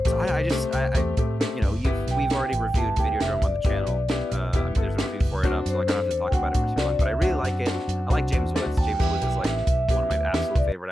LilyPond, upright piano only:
\new Staff \with { instrumentName = "Upright piano" } { \time 4/4 \key g \major \tempo 4 = 134 << { r1 | r1 | r1 | r1 |
r2. d''8 a''8 | r1 | } \\ { <a c' g'>8. r16 <a c' g'>8. r16 <a c' g'>8 <a c' g'>8 <a c' g'>8. r16 | <b e' g'>8. r16 <b e' g'>8. r16 <b e' g'>8 <b e' g'>8 <b e' g'>8. r16 | <b e' g'>8. r16 <b e' g'>8. r16 <b e' g'>8 <b e' a'>8 <b e' g'>8. r16 | <c' d' fis'>8. r16 <c' d' a'>8. r16 <c' d' fis'>8 <c' d' fis'>8 <c' d' fis'>8. r16 |
<c' d' fis'>8. r16 <c' d' f' fis'>8. r16 <c' d' fis'>8 <c' d' fis'>8 <c' d' e' fis'>8. r16 | <b e' g'>8 <b e' g'>8 <b e' g'>8. r16 <b e' g'>8. r16 <b e' g'>8. r16 | } >> }